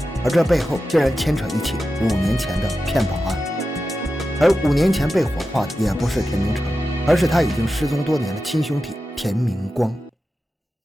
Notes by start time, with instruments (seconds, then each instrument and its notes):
Already playing: string section E3 B3 F#4 C#5, synth keys B3 D#4 E4 F#4 G#4
0.00 cabasa
0.15 fretless electric bass B1, cabasa
0.30 closed hi-hat, high conga, cabasa
0.45 kick, cabasa
0.60 snare, cabasa
0.75 high conga, cabasa
0.90 closed hi-hat, cabasa
1.05 fretless electric bass C#2, cabasa
1.18 fretless electric bass F#1, string section A#2 C#4 F#4, synth keys A#3 C#4 E4 F#4 G#4, kick, cabasa
1.36 high conga, cabasa
1.50 soprano saxophone B4, closed hi-hat, cabasa
1.62 fretless electric bass C#2, synth keys A#3 C#4 E4, cabasa
1.67 synth keys F#4 G#4
1.80 soprano saxophone C#5, snare, high conga, cabasa
1.96 cabasa
2.10 fretless electric bass C#2, soprano saxophone D#5, closed hi-hat, cabasa
2.25 kick, high conga, cabasa
2.40 low conga, cabasa
2.55 fretless electric bass F#1, cabasa
2.70 closed hi-hat, high conga, cabasa
2.78 soprano saxophone F#5
2.86 soprano saxophone E5, cabasa
3.00 snare, cabasa
3.15 kick, high conga, cabasa
3.30 fretless electric bass C#2, soprano saxophone F#5, closed hi-hat, cabasa
3.46 cabasa
3.58 synth keys A#3 C#4 E4 F#4 G#4, soprano saxophone C#5, cabasa
3.76 high conga, cabasa
3.90 closed hi-hat, cabasa
4.02 fretless electric bass C#2, synth keys A#3 C#4 E4, cabasa
4.07 synth keys F#4 G#4
4.20 snare, high conga, cabasa
4.36 cabasa
4.50 fretless electric bass C#2, closed hi-hat, cabasa
4.65 kick, high conga, cabasa
4.80 low conga, cabasa
4.96 fretless electric bass E1, cabasa
5.10 closed hi-hat, high conga, cabasa
5.25 kick, cabasa
5.40 snare, cabasa
5.55 high conga, low conga, cabasa
5.70 closed hi-hat, cabasa
5.86 fretless electric bass A#1, cabasa
5.95 synth keys B3 D#4
6.00 fretless electric bass C#2, string section E3 B3 F#4 D#5, synth keys E4 F#4, kick, crash
6.05 synth keys G#4
7.50 snare
7.65 kick